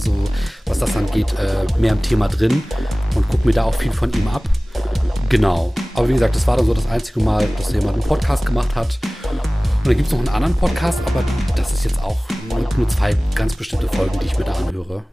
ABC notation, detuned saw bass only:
X:1
M:4/4
L:1/16
Q:1/4=147
K:Fm
V:1 name="Detuned saw bass" clef=bass
A,,,4 z12 | z2 F,,,4 z6 A,,,4- | A,,,4 z4 F,,,2 z6 | z2 F,,,4 z6 A,,,4- |
A,,,4 z12 | z2 F,,,4 z6 A,,,4- | A,,,4 F,,,4 z4 C,,3 F,,, | z2 F,,,4 z6 A,,,4- |
A,,,4 z12 |]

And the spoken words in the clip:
so, was das angeht, äh, mehr im Thema drin und gucke mir da auch viel von ihm ab. Genau. Aber wie gesagt, das war dann so das einzige Mal, dass da jemand einen Podcast gemacht hat. Und dann gibt es noch einen anderen Podcast, aber das ist jetzt auch nur, nur zwei ganz bestimmte Folgen, die ich mir da anhöre